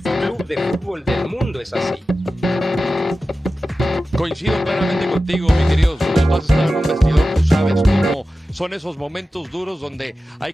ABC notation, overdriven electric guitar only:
X:1
M:4/4
L:1/16
Q:1/4=88
K:Ebmix
V:1 name="Overdriven electric guitar"
[FGd] z2 [FGd] z2 [FGd] z3 [FGd] z3 [FGd] [FGd] | [FGd]2 z4 [FGd] z3 [FGd] [FGd] [FGd]2 z2 | [FGd] z2 [FGd] z2 [FGd] z3 [FGd] z3 [FGd] [FGd] |]